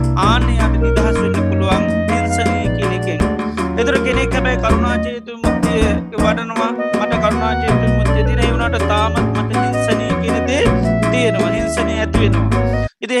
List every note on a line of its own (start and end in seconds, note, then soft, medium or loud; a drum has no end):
0.00 0.19 C2 medium
0.00 0.11 A#3 medium
0.00 0.11 D4 medium
0.00 0.12 E4 medium
0.00 high conga soft
0.00 maracas medium
0.04 high bongo soft
0.22 1.10 B1 medium
0.22 0.48 A#3 medium
0.22 0.49 D4 medium
0.22 0.49 E4 medium
0.22 high bongo medium
0.22 low bongo medium
0.22 high conga medium
0.22 high timbale medium
0.22 low timbale medium
0.22 maracas medium
0.41 high bongo soft
0.41 high timbale medium
0.41 maracas soft
0.59 0.86 A#3 medium
0.59 0.86 C#4 medium
0.59 0.87 D#4 medium
0.59 high bongo medium
0.59 high conga soft
0.59 high timbale medium
0.59 maracas medium
0.78 1.32 A#4 medium
0.78 high conga soft
0.96 1.23 A#3 medium
0.96 1.23 C#4 medium
0.96 1.24 D#4 medium
0.96 high bongo medium
0.96 high conga medium
0.96 high timbale medium
0.96 low timbale medium
0.96 maracas medium
1.15 1.67 F#2 medium
1.15 high conga soft
1.15 high timbale medium
1.15 maracas soft
1.34 1.60 A#3 medium
1.34 1.61 C#4 medium
1.34 1.61 D#4 medium
1.34 1.75 C#5 medium
1.34 high bongo medium
1.34 high conga soft
1.34 high timbale medium
1.34 maracas medium
1.52 high conga soft
1.70 2.59 F2 medium
1.70 1.98 A#3 medium
1.70 1.98 C#4 medium
1.70 1.99 D#4 medium
1.70 2.11 D#5 medium
1.70 high bongo medium
1.70 low bongo medium
1.70 high conga medium
1.70 high timbale medium
1.70 low timbale medium
1.70 maracas medium
1.89 high conga medium
1.89 maracas soft
2.08 2.34 G#3 medium
2.08 2.35 B3 medium
2.08 2.36 D#4 medium
2.08 2.28 F5 medium
2.08 high bongo medium
2.08 high conga soft
2.08 high timbale medium
2.08 maracas medium
2.27 2.63 F5 loud
2.27 high conga soft
2.45 2.72 G#3 medium
2.45 2.72 B3 medium
2.45 2.73 D#4 medium
2.45 high bongo medium
2.45 high conga medium
2.45 high timbale medium
2.45 low timbale medium
2.45 maracas medium
2.64 3.17 A#1 medium
2.64 3.35 D5 medium
2.64 high bongo soft
2.64 high conga soft
2.64 maracas soft
2.82 3.09 G#3 medium
2.82 3.09 D4 medium
2.82 3.10 F#4 medium
2.82 high bongo medium
2.82 high conga soft
2.82 high timbale medium
2.82 maracas medium
3.01 high bongo soft
3.01 high conga soft
3.01 maracas medium
3.19 4.07 D#2 medium
3.19 3.46 G#3 medium
3.19 3.46 D4 medium
3.19 3.47 F#4 medium
3.19 high bongo medium
3.19 low bongo medium
3.19 high conga medium
3.19 high timbale medium
3.19 low timbale medium
3.19 maracas medium
3.39 high bongo soft
3.39 high conga medium
3.39 high timbale medium
3.39 maracas soft
3.57 3.84 F#3 medium
3.57 3.84 C#4 medium
3.57 3.85 F4 medium
3.57 high bongo medium
3.57 high conga soft
3.57 high timbale medium
3.57 maracas medium
3.76 4.29 A#4 medium
3.76 high conga soft
3.94 4.21 F#3 medium
3.94 4.21 C#4 medium
3.94 4.22 F4 medium
3.94 high bongo medium
3.94 high conga medium
3.94 high timbale medium
3.94 low timbale soft
3.94 maracas medium
4.13 4.66 A#1 medium
4.13 high conga soft
4.13 high timbale medium
4.13 maracas soft
4.31 4.58 F#3 medium
4.31 4.58 C#4 medium
4.31 4.59 F4 medium
4.31 4.50 C#5 medium
4.31 high bongo medium
4.31 high conga soft
4.31 high timbale medium
4.31 maracas medium
4.51 4.57 D5 medium
4.51 high conga soft
4.56 4.91 C#5 medium
4.68 5.05 D#2 medium
4.68 4.95 F#3 medium
4.68 4.96 C#4 medium
4.68 4.96 F4 medium
4.68 high bongo medium
4.68 low bongo medium
4.68 high conga medium
4.68 high timbale medium
4.68 low timbale medium
4.68 maracas medium
4.89 5.08 D#5 medium
4.89 high conga medium
4.89 maracas soft
5.44 5.58 D#2 medium
5.44 5.56 A#3 medium
5.44 5.56 C#4 medium
5.44 5.56 D#4 medium
5.44 5.57 D#5 medium
5.44 low bongo loud
5.44 low conga medium
5.44 high timbale medium
5.44 maracas medium
5.63 5.77 D#2 medium
5.63 5.75 A#3 medium
5.63 5.75 C#4 medium
5.63 5.75 D#4 medium
5.63 5.76 D#5 medium
5.63 low bongo medium
5.63 low conga medium
5.63 high timbale medium
5.63 maracas medium
5.81 5.95 D#2 medium
5.81 5.93 A#3 medium
5.81 5.93 C#4 medium
5.81 5.93 D#4 medium
5.81 5.94 D#5 medium
5.81 low bongo medium
5.81 low conga medium
5.81 high timbale medium
5.81 maracas medium
6.18 6.33 D#2 medium
6.18 6.31 A#3 medium
6.18 6.31 C#4 medium
6.18 6.31 D#4 medium
6.18 6.31 D#5 medium
6.18 low bongo medium
6.18 low conga medium
6.18 high timbale medium
6.18 maracas medium
6.55 6.82 A#3 medium
6.55 6.82 B3 medium
6.55 6.83 F#4 medium
6.55 6.65 C#5 medium
6.55 high bongo medium
6.55 high conga soft
6.55 high timbale medium
6.55 maracas medium
6.76 7.17 D#5 loud
6.76 high conga soft
6.92 7.19 A#3 medium
6.92 7.19 B3 medium
6.92 7.20 F#4 medium
6.92 high bongo medium
6.92 high conga medium
6.92 high timbale medium
6.92 low timbale medium
6.92 maracas medium
7.12 7.64 D#2 medium
7.12 7.32 E5 medium
7.12 high conga soft
7.12 low conga medium
7.12 high timbale medium
7.12 maracas soft
7.30 7.57 A#3 medium
7.30 7.57 B3 medium
7.30 7.58 F#4 medium
7.30 7.72 F#5 loud
7.30 high bongo medium
7.30 high conga soft
7.30 high timbale medium
7.30 maracas medium
7.50 high conga soft
7.67 8.55 B1 medium
7.67 7.94 A#3 medium
7.67 7.94 B3 medium
7.67 7.95 F#4 medium
7.67 8.07 D#5 medium
7.67 high bongo medium
7.67 low bongo medium
7.67 high conga medium
7.67 high timbale loud
7.67 low timbale medium
7.67 maracas medium
7.87 high conga medium
7.87 maracas soft
8.04 8.31 C#4 medium
8.04 8.31 D4 medium
8.04 8.32 A4 medium
8.04 8.27 D5 medium
8.04 high bongo medium
8.04 high conga soft
8.04 high timbale medium
8.04 maracas medium
8.24 8.64 B4 medium
8.24 high conga soft
8.41 8.68 C#4 medium
8.41 8.68 D4 medium
8.41 8.69 E4 medium
8.41 high bongo medium
8.41 high conga medium
8.41 high timbale medium
8.41 low timbale medium
8.41 maracas medium
8.61 9.13 E2 medium
8.61 8.82 C#5 medium
8.61 high bongo soft
8.61 high conga soft
8.61 maracas soft
8.79 9.05 C#4 medium
8.79 9.06 D4 medium
8.79 9.06 F#4 medium
8.79 9.06 G#4 medium
8.79 9.18 D5 medium
8.79 high bongo medium
8.79 high conga soft
8.79 high timbale medium
8.79 maracas medium
8.97 high bongo soft
8.97 high conga soft
8.97 maracas medium
9.16 10.04 A1 medium
9.16 9.43 C#4 medium
9.16 9.43 D4 medium
9.16 9.43 F#4 medium
9.16 9.44 G#4 medium
9.16 high bongo medium
9.16 low bongo medium
9.16 high conga medium
9.16 high timbale medium
9.16 low timbale medium
9.16 maracas medium
9.35 high bongo soft
9.35 high conga medium
9.35 high timbale medium
9.35 maracas soft
9.53 9.79 B3 medium
9.53 9.80 C#4 medium
9.53 9.81 F#4 medium
9.53 9.72 F#5 loud
9.53 high bongo medium
9.53 high conga soft
9.53 high timbale medium
9.53 maracas medium
9.73 10.11 D#5 loud
9.73 high conga soft
9.73 maracas medium
9.89 10.17 B3 medium
9.89 10.17 C#4 medium
9.89 10.18 F#4 medium
9.89 high bongo medium
9.89 high conga medium
9.89 high timbale medium
9.89 low timbale medium
9.89 maracas medium
10.09 10.62 E2 medium
10.09 10.29 C#5 medium
10.09 high conga soft
10.09 low conga medium
10.09 high timbale medium
10.09 maracas soft
10.27 10.54 B3 medium
10.27 10.54 C#4 medium
10.27 10.55 F#4 medium
10.27 10.47 D#5 medium
10.27 high bongo medium
10.27 high conga soft
10.27 high timbale medium
10.27 maracas medium
10.45 10.63 C#5 medium
10.45 high conga soft
10.64 11.53 A#1 medium
10.64 10.91 B3 medium
10.64 10.92 C#4 medium
10.64 10.92 F#4 medium
10.64 10.82 C#5 medium
10.64 high bongo medium
10.64 low bongo medium
10.64 high conga medium
10.64 high timbale loud
10.64 low timbale medium
10.64 maracas medium
10.83 11.92 E5 medium
10.83 high conga medium
10.83 maracas soft
11.01 11.28 G#3 medium
11.01 11.29 C#4 medium
11.01 11.29 E4 medium
11.01 high bongo medium
11.01 high conga soft
11.01 high timbale medium
11.01 maracas medium
11.20 high conga soft
11.39 11.66 G#3 medium
11.39 11.66 C#4 medium
11.39 11.67 E4 loud
11.39 high bongo medium
11.39 high conga medium
11.39 high timbale medium
11.39 low timbale medium
11.39 maracas medium
11.58 12.10 D#2 medium
11.58 high bongo soft
11.58 high conga soft
11.58 maracas soft
11.76 12.03 G3 medium
11.76 12.04 C#4 medium
11.76 12.04 E4 medium
11.76 high bongo medium
11.76 high conga soft
11.76 high timbale medium
11.76 maracas medium
11.96 high bongo soft
11.96 high conga soft
12.13 12.88 G#1 loud
12.13 12.40 G3 medium
12.13 12.41 C#4 medium
12.13 12.41 E4 medium
12.13 high bongo medium
12.13 low bongo medium
12.13 high conga medium
12.13 high timbale medium
12.13 low timbale medium
12.13 maracas medium
12.32 high bongo soft
12.32 high conga medium
12.32 high timbale medium
12.32 maracas soft
12.50 12.77 A#3 medium
12.50 12.78 B3 medium
12.50 12.78 F#4 medium
12.50 high bongo medium
12.50 high timbale medium
12.50 maracas medium
12.54 12.74 C#5 medium
12.70 12.88 D#5 loud
12.70 high conga soft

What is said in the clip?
ආන්නයාට නිදහස් වෙන්න පුළුවන් හිංසනය කියන එකෙන්. එතර කෙනෙක් හැබැයි කරුණාචේතු මුත්තිය වඩනවා මට කරුණාචේතු මුත්තිය තින එවුණට තාමත් මට හිංසනය කියනදේ තියෙනවා හිංසනය ඇතිවෙනවා. ඉති